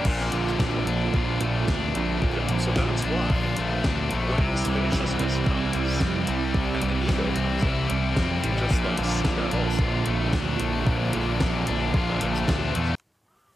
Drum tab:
CC |x---------------|----------------|----------------|----------------|
HH |--x---x---x---x-|--x---x---x---x-|--x---x---x---x-|--x---x---x---x-|
SD |-o--o-------o---|----o-------o---|----o-------o---|----o-------o---|
BD |o---o---o---o---|o---o---o---o---|o---o---o---o---|o---o---o---o---|

CC |----------------|----------------|
HH |--x---x---x---x-|--x---x---x---x-|
SD |-o--o-------o---|----o-------o---|
BD |o---o---o---o---|o---o---o---o---|